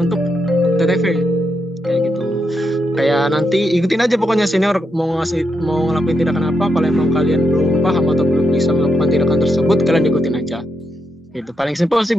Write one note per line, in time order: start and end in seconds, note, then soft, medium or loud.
0.00 0.07 C3 soft
0.00 0.12 F3 soft
0.00 0.06 D4 soft
0.00 0.13 A#4 medium
0.06 0.16 C3 soft
0.06 0.15 D4 soft
0.12 0.20 F3 soft
0.12 0.22 D4 soft
0.12 0.46 D5 medium
0.16 0.26 C3 soft
0.16 0.27 F3 soft
0.22 0.36 C3 soft
0.22 0.30 D4 soft
0.27 0.35 F3 soft
0.27 0.40 D4 soft
0.35 0.46 C3 soft
0.35 0.44 F3 soft
0.40 0.49 D4 soft
0.44 0.55 C3 soft
0.44 0.52 F3 soft
0.44 0.64 C5 medium
0.49 0.62 F3 soft
0.49 0.58 D4 soft
0.55 0.64 C3 soft
0.55 0.67 D4 soft
0.62 0.73 C3 soft
0.62 0.69 F3 soft
0.62 0.81 A#4 medium
0.67 0.76 F3 soft
0.67 0.75 D4 soft
0.73 0.80 C3 soft
0.73 0.84 F3 soft
0.73 0.84 D4 soft
0.80 0.89 C3 soft
0.80 0.92 D4 soft
0.80 1.14 A4 medium
0.84 0.91 F3 soft
0.89 0.98 C3 soft
0.89 1.01 F3 soft
0.89 1.00 D4 soft
0.98 1.07 C3 soft
0.98 1.11 F3 soft
0.98 1.11 D4 soft
1.07 1.11 C3 soft
1.15 1.82 C3 medium
1.15 1.82 F3 medium
1.15 1.82 D4 soft
1.15 1.82 A#4 medium
1.84 1.95 C3 medium
1.84 1.93 G#3 soft
1.84 1.92 E4 soft
1.84 2.19 C5 medium
1.92 2.05 C3 soft
1.92 2.02 G#3 soft
1.92 2.00 E4 soft
2.00 2.12 G#3 soft
2.00 2.08 E4 soft
2.05 2.15 C3 medium
2.05 2.15 E4 soft
2.12 2.23 C3 soft
2.12 2.21 G#3 soft
2.12 2.23 E4 soft
2.21 2.34 C3 soft
2.21 2.30 G#3 soft
2.21 2.32 E4 soft
2.21 2.56 G#4 medium
2.30 2.43 C3 soft
2.30 2.38 G#3 soft
2.30 2.40 E4 soft
2.38 2.46 G#3 soft
2.38 2.49 E4 soft
2.43 2.53 C3 soft
2.43 2.55 G#3 soft
2.49 2.63 C3 soft
2.49 2.57 E4 soft
2.55 2.64 G#3 soft
2.55 2.64 E4 soft
2.55 2.93 G#4 medium
2.63 2.73 C3 soft
2.63 2.70 G#3 soft
2.63 2.72 E4 soft
2.70 2.83 C3 soft
2.70 2.79 G#3 soft
2.70 2.80 E4 soft
2.79 2.87 G#3 soft
2.79 2.88 E4 soft
2.83 2.93 C3 soft
2.83 2.97 G#3 soft
2.88 2.95 E4 soft
2.93 3.01 C3 soft
2.93 3.03 E4 soft
2.93 3.33 A#4 medium
2.97 3.05 G#3 soft
3.01 3.11 C3 soft
3.01 3.14 G#3 soft
3.01 3.11 E4 soft
3.11 3.21 C3 soft
3.11 3.22 G#3 soft
3.11 3.19 E4 soft
3.19 3.31 C3 soft
3.19 3.30 G#3 soft
3.19 3.31 E4 soft
3.35 4.16 C3 medium
3.35 4.16 G#3 soft
3.35 4.16 E4 soft
3.35 4.15 C5 medium
4.18 5.08 C3 medium
4.18 5.08 G#3 soft
4.18 5.08 E4 soft
4.18 5.07 A#4 medium
5.11 5.20 F2 medium
5.11 5.18 F4 medium
5.18 5.30 F2 soft
5.18 5.25 F4 soft
5.25 5.32 F4 soft
5.30 5.40 F2 soft
5.30 5.41 C3 medium
5.30 5.39 F4 soft
5.39 5.49 F2 soft
5.39 5.49 C3 soft
5.39 5.46 F4 soft
5.46 5.59 F2 soft
5.46 5.59 C3 soft
5.46 5.53 F4 soft
5.53 5.63 F3 soft
5.53 5.60 F4 soft
5.59 5.69 F2 soft
5.59 5.68 C3 soft
5.59 5.67 F4 soft
5.63 5.72 F3 soft
5.63 5.73 F4 medium
5.68 5.80 F2 soft
5.68 5.77 C3 soft
5.72 5.82 F3 soft
5.72 5.81 F4 soft
5.77 5.90 F2 soft
5.77 5.86 C3 soft
5.77 5.84 A3 soft
5.81 5.90 F3 soft
5.81 5.93 A3 soft
5.81 5.88 F4 soft
5.86 5.95 C3 soft
5.86 5.99 F3 soft
5.86 5.96 F4 soft
5.90 5.99 F2 soft
5.90 6.01 A3 soft
5.95 6.05 C3 soft
5.95 6.03 F4 soft
5.99 6.08 F2 soft
5.99 6.08 F3 soft
5.99 6.09 A3 soft
5.99 6.08 C4 medium
5.99 6.11 F4 soft
6.05 6.17 F2 soft
6.05 6.13 C3 soft
6.05 6.17 F3 soft
6.05 6.16 C4 soft
6.09 6.17 A3 soft
6.09 6.18 F4 soft
6.13 6.27 F2 soft
6.13 6.23 C3 soft
6.13 6.26 F3 soft
6.13 6.26 A3 soft
6.13 6.24 C4 soft
6.18 6.25 F4 soft
6.23 6.37 F2 soft
6.23 6.32 C3 soft
6.23 6.34 F3 soft
6.23 6.34 A3 soft
6.23 6.30 C4 soft
6.23 6.32 D4 soft
6.23 6.32 F4 soft
6.30 6.41 C3 soft
6.30 6.43 F3 soft
6.30 6.42 A3 soft
6.30 6.39 C4 soft
6.30 6.39 D4 soft
6.30 6.40 F4 soft
6.37 6.47 F2 soft
6.37 6.50 C3 soft
6.37 6.47 C4 soft
6.37 6.46 D4 soft
6.37 6.48 F4 soft
6.42 6.52 F3 soft
6.42 6.50 A3 soft
6.46 6.56 F2 soft
6.46 6.57 A3 soft
6.46 6.55 C4 soft
6.46 6.54 D4 soft
6.46 6.57 F4 soft
6.50 6.60 C3 soft
6.50 6.61 F3 soft
6.50 6.62 D4 soft
6.55 6.67 F2 soft
6.55 6.64 A3 soft
6.55 6.63 C4 soft
6.55 6.66 F4 soft
6.60 6.70 C3 soft
6.60 6.69 F3 soft
6.60 6.70 C4 soft
6.60 6.69 D4 soft
6.64 6.77 F2 soft
6.64 6.71 A3 soft
6.64 6.74 F4 soft
6.69 6.80 C3 soft
6.69 6.79 F3 soft
6.69 6.80 A3 soft
6.69 6.78 C4 soft
6.69 6.77 D4 soft
6.74 6.88 F2 soft
6.74 6.86 C4 soft
6.74 6.85 D4 soft
6.74 6.81 F4 soft
6.74 6.83 G4 soft
6.79 6.89 C3 soft
6.79 6.88 F3 soft
6.79 6.87 A3 soft
6.79 6.90 F4 soft
6.79 6.90 G4 soft
6.85 6.98 F2 soft
6.85 6.97 F3 soft
6.85 6.97 A3 soft
6.85 6.94 C4 soft
6.85 6.92 D4 soft
6.89 6.98 C3 soft
6.89 6.99 D4 soft
6.89 6.98 F4 soft
6.89 6.98 G4 soft
6.94 7.08 F2 soft
6.94 7.08 C3 soft
6.94 7.07 F3 soft
6.94 7.05 A3 soft
6.94 7.02 C4 soft
6.94 7.06 F4 soft
6.94 7.07 G4 soft
6.99 7.11 C4 soft
6.99 7.08 D4 soft
6.99 7.11 A4 soft
7.05 7.18 F2 soft
7.05 7.18 C3 soft
7.05 7.15 F3 soft
7.05 7.14 A3 soft
7.05 7.15 D4 soft
7.05 7.15 F4 soft
7.05 7.15 G4 soft
7.11 7.22 A3 soft
7.11 7.19 C4 soft
7.11 7.18 A4 soft
7.15 7.27 F2 soft
7.15 7.26 C3 soft
7.15 7.24 F3 soft
7.15 7.27 C4 soft
7.15 7.22 D4 soft
7.15 7.24 F4 soft
7.15 7.23 G4 soft
7.15 7.23 A4 soft
7.22 7.32 F3 soft
7.22 7.29 A3 soft
7.22 7.28 D4 soft
7.22 7.32 F4 soft
7.22 7.30 G4 soft
7.22 7.31 A4 soft
7.26 7.37 F2 soft
7.26 7.35 C3 soft
7.26 7.38 A3 soft
7.26 7.35 C4 soft
7.26 7.36 D4 soft
7.26 7.36 C5 soft
7.30 7.42 F3 soft
7.30 7.41 F4 soft
7.30 7.37 G4 soft
7.30 7.39 A4 soft
7.35 7.47 F2 soft
7.35 7.45 C3 soft
7.35 7.45 A3 soft
7.35 7.43 C4 soft
7.35 7.43 D4 soft
7.35 7.45 G4 soft
7.35 7.45 A4 soft
7.35 7.43 C5 soft
7.41 7.51 F3 soft
7.41 7.51 C4 soft
7.41 7.50 D4 soft
7.41 7.48 F4 soft
7.41 7.51 C5 soft
7.45 7.58 F2 soft
7.45 7.56 C3 soft
7.45 7.53 A3 soft
7.45 7.55 F4 soft
7.45 7.53 G4 soft
7.45 7.53 A4 soft
7.50 7.59 F3 soft
7.50 7.61 A3 soft
7.50 7.60 C4 soft
7.50 7.58 D4 soft
7.50 7.62 G4 soft
7.50 7.61 A4 soft
7.50 7.58 C5 soft
7.55 7.68 F2 soft
7.55 7.65 C3 soft
7.55 7.66 D4 soft
7.55 7.63 F4 soft
7.55 7.65 C5 soft
7.55 7.64 D5 soft
7.59 7.67 F3 soft
7.59 7.70 A3 soft
7.59 7.67 C4 soft
7.59 7.69 G4 soft
7.59 7.68 A4 soft
7.63 7.75 C3 soft
7.63 7.74 D4 soft
7.63 7.72 F4 soft
7.63 7.72 C5 soft
7.63 7.71 D5 soft
7.67 7.78 F2 soft
7.67 7.76 F3 soft
7.67 7.77 A3 soft
7.67 7.75 C4 soft
7.67 7.77 G4 soft
7.67 7.75 A4 soft
7.67 7.78 D5 soft
7.72 7.84 C3 soft
7.72 7.82 C4 soft
7.72 7.82 D4 soft
7.72 7.79 F4 soft
7.72 7.81 A4 soft
7.72 7.78 C5 soft
7.76 7.88 F2 soft
7.76 7.85 F3 soft
7.76 7.85 A3 soft
7.76 7.88 F4 soft
7.76 7.86 G4 soft
7.76 7.85 C5 soft
7.76 7.84 D5 soft
7.81 7.93 C3 soft
7.81 7.94 F3 soft
7.81 7.90 C4 soft
7.81 7.90 D4 soft
7.81 7.89 A4 soft
7.81 7.93 C5 soft
7.81 7.91 D5 soft
7.85 7.98 F2 soft
7.85 7.94 A3 soft
7.85 7.95 F4 soft
7.85 7.94 G4 soft
7.85 7.96 A4 soft
7.85 10.13 F5 soft
7.90 8.03 C3 soft
7.90 8.03 F3 soft
7.90 7.98 C4 soft
7.90 7.97 D4 soft
7.90 7.99 C5 soft
7.90 7.99 D5 soft
7.94 8.08 F2 soft
7.94 8.02 A3 soft
7.94 8.05 D4 soft
7.94 8.04 F4 soft
7.94 8.02 G4 soft
7.94 8.04 A4 soft
7.98 8.10 A3 soft
7.98 8.07 C4 soft
7.98 8.05 C5 soft
7.98 8.05 D5 soft
8.02 8.12 C3 soft
8.02 8.10 F3 soft
8.02 8.12 D4 soft
8.02 8.12 F4 soft
8.02 8.11 G4 soft
8.02 8.11 A4 soft
8.02 8.13 C5 soft
8.02 8.13 D5 soft
8.07 8.18 F2 soft
8.07 8.19 F3 soft
8.07 8.17 A3 soft
8.07 8.16 C4 soft
8.07 8.19 G4 soft
8.07 8.17 A4 soft
8.12 8.21 C3 soft
8.12 8.23 C4 soft
8.12 8.18 D4 soft
8.12 8.20 F4 soft
8.12 8.20 C5 soft
8.12 8.20 D5 soft
8.17 8.29 F2 soft
8.17 8.31 C3 soft
8.17 8.26 F3 soft
8.17 8.26 A3 soft
8.17 8.26 D4 soft
8.17 8.29 F4 soft
8.17 8.27 G4 soft
8.17 8.25 A4 soft
8.17 8.27 C5 soft
8.17 8.26 D5 soft
8.23 8.36 F3 soft
8.23 8.34 A3 soft
8.23 8.31 C4 soft
8.23 8.34 D4 soft
8.23 8.32 A4 soft
8.23 8.33 D5 soft
8.27 8.38 F2 soft
8.27 8.40 C3 soft
8.27 8.37 F4 soft
8.27 8.36 G4 soft
8.27 8.35 C5 soft
8.31 8.42 A3 soft
8.31 8.40 C4 soft
8.31 8.42 D4 soft
8.31 8.40 A4 soft
8.31 8.41 C5 soft
8.31 8.40 D5 soft
8.36 8.48 F2 soft
8.36 8.45 F3 soft
8.36 8.44 F4 soft
8.36 8.45 G4 soft
8.36 8.47 D5 soft
8.40 8.49 C3 soft
8.40 8.50 A3 soft
8.40 8.49 C4 soft
8.40 8.49 D4 soft
8.40 8.47 A4 soft
8.40 8.48 C5 soft
8.44 8.53 F3 soft
8.44 8.52 F4 soft
8.44 8.52 G4 soft
8.44 8.53 A4 soft
8.44 8.53 D5 soft
8.48 8.58 F2 soft
8.48 8.59 C3 soft
8.48 8.59 A3 soft
8.48 8.56 C4 soft
8.48 8.56 D4 soft
8.48 8.60 F4 soft
8.48 8.60 G4 soft
8.48 8.56 C5 soft
8.53 8.62 F3 soft
8.53 8.64 C4 soft
8.53 8.64 D4 soft
8.53 8.59 A4 soft
8.53 8.63 C5 soft
8.53 8.59 D5 soft
8.58 8.67 F2 soft
8.58 8.68 C3 soft
8.58 8.69 A3 soft
8.58 8.68 F4 soft
8.58 8.68 G4 soft
8.58 8.66 A4 soft
8.58 8.67 D5 soft
8.62 8.71 F3 soft
8.62 8.71 C4 soft
8.62 8.72 D4 soft
8.62 8.73 A4 soft
8.62 8.70 C5 soft
8.67 8.77 F2 soft
8.67 8.77 C3 soft
8.67 8.76 A3 soft
8.67 8.79 C4 soft
8.67 8.76 F4 soft
8.67 8.76 G4 soft
8.67 8.78 C5 soft
8.67 8.74 D5 soft
8.71 8.80 F3 soft
8.71 8.79 D4 soft
8.71 8.81 A4 soft
8.71 8.82 D5 soft
8.76 8.88 F2 soft
8.76 8.88 C3 soft
8.76 8.88 F3 soft
8.76 8.85 A3 soft
8.76 8.86 C4 soft
8.76 8.86 D4 soft
8.76 8.84 F4 soft
8.76 8.85 G4 soft
8.76 8.85 C5 soft
8.81 8.92 F4 soft
8.81 8.88 A4 soft
8.81 8.89 D5 soft
8.85 9.00 F2 soft
8.85 8.96 C3 soft
8.85 8.98 F3 soft
8.85 8.93 A3 soft
8.85 8.95 C4 soft
8.85 8.94 D4 soft
8.85 8.92 G4 soft
8.85 8.96 A4 soft
8.85 8.92 C5 soft
8.89 9.01 A3 soft
8.89 9.00 F4 soft
8.89 9.01 G4 soft
8.89 8.99 C5 soft
8.89 8.96 D5 soft
8.94 9.06 C3 soft
8.94 9.03 C4 soft
8.94 9.01 D4 soft
8.94 9.04 A4 soft
8.94 9.02 D5 soft
8.98 9.09 F2 soft
8.98 9.08 F3 soft
8.98 9.09 A3 soft
8.98 9.08 D4 soft
8.98 9.08 F4 soft
8.98 9.09 G4 soft
8.98 9.05 C5 soft
8.98 9.10 D5 soft
9.03 9.15 C3 soft
9.03 9.11 C4 soft
9.03 9.11 A4 soft
9.03 9.11 C5 soft
9.08 9.19 F2 soft
9.08 9.16 F3 soft
9.08 9.17 A3 soft
9.08 9.18 C4 soft
9.08 9.15 D4 soft
9.08 9.17 F4 soft
9.08 9.17 G4 soft
9.08 9.18 A4 soft
9.08 9.18 C5 soft
9.08 9.17 D5 soft
9.15 9.29 F2 soft
9.15 9.23 C3 soft
9.15 9.25 F3 soft
9.15 9.25 A3 soft
9.15 9.27 C4 soft
9.15 9.22 D4 soft
9.15 9.24 F4 soft
9.15 9.24 G4 soft
9.15 9.25 A4 soft
9.15 9.26 C5 soft
9.15 9.23 D5 soft
9.22 9.32 C3 soft
9.22 9.35 F3 soft
9.22 9.33 A3 soft
9.22 9.29 D4 soft
9.22 9.32 F4 soft
9.22 9.32 G4 soft
9.22 9.32 A4 soft
9.22 9.33 C5 soft
9.22 9.31 D5 soft
9.27 9.39 F2 soft
9.27 9.36 C4 soft
9.27 9.38 D4 soft
9.27 9.38 D5 soft
9.32 9.43 C3 soft
9.32 9.44 F3 soft
9.32 9.41 A3 soft
9.32 9.43 C4 soft
9.32 9.41 F4 soft
9.32 9.40 G4 soft
9.32 9.40 A4 soft
9.32 9.41 C5 soft
9.38 9.51 F2 soft
9.38 9.49 A3 soft
9.38 9.44 D4 soft
9.38 9.49 F4 soft
9.38 9.48 G4 soft
9.38 9.48 A4 soft
9.38 9.48 C5 soft
9.38 9.44 D5 soft
9.43 9.52 C3 soft
9.43 9.53 F3 soft
9.43 9.50 C4 soft
9.43 9.52 D4 soft
9.43 9.52 D5 soft
9.48 9.55 F2 soft
9.48 9.57 A3 soft
9.48 9.58 C4 soft
9.48 9.56 F4 soft
9.48 9.56 G4 soft
9.48 9.55 A4 soft
9.48 9.55 C5 soft
9.48 9.58 D5 soft
9.52 9.63 C3 soft
9.52 9.63 F3 soft
9.52 9.59 D4 soft
9.52 9.63 A4 soft
9.52 9.62 C5 soft
9.56 9.66 A3 soft
9.56 9.66 C4 soft
9.56 9.66 D4 soft
9.56 9.63 F4 soft
9.56 9.64 G4 soft
9.56 9.64 D5 soft
9.62 9.76 C3 soft
9.62 9.72 F3 soft
9.62 9.73 A3 soft
9.62 9.71 F4 soft
9.62 9.72 G4 soft
9.62 9.69 A4 soft
9.62 9.69 C5 soft
9.62 9.71 D5 soft
9.66 9.74 C4 soft
9.66 9.73 D4 soft
9.66 9.77 A4 soft
9.66 9.76 C5 soft
9.71 9.80 F3 soft
9.71 9.81 A3 soft
9.71 9.82 C4 soft
9.71 9.81 D4 soft
9.71 9.79 F4 soft
9.71 9.81 G4 soft
9.71 9.78 D5 soft
9.76 9.87 F4 soft
9.76 9.84 A4 soft
9.76 9.83 C5 soft
9.76 9.85 D5 soft
9.80 9.90 F3 soft
9.80 9.90 A3 soft
9.80 9.91 C4 soft
9.80 9.88 D4 soft
9.80 9.88 G4 soft
9.80 9.91 A4 soft
9.80 9.90 C5 soft
9.85 9.95 D4 soft
9.85 9.94 F4 soft
9.85 9.97 G4 soft
9.85 9.92 D5 soft
9.90 9.98 F3 soft
9.90 9.98 A3 soft
9.90 9.98 C4 soft
9.90 9.98 A4 soft
9.90 9.97 C5 soft
9.90 9.99 D5 soft
9.94 10.07 C4 soft
9.94 10.03 D4 soft
9.94 10.02 F4 soft
9.94 10.05 G4 soft
9.94 10.04 C5 soft
9.98 10.06 A3 soft
9.98 10.09 F4 soft
9.98 10.06 A4 soft
9.98 10.05 D5 soft
10.03 10.13 A3 soft
10.03 10.13 C4 soft
10.03 10.13 D4 soft
10.03 10.13 G4 soft
10.03 10.13 A4 soft
10.03 10.13 C5 soft
10.03 10.12 D5 soft
10.09 10.13 F4 soft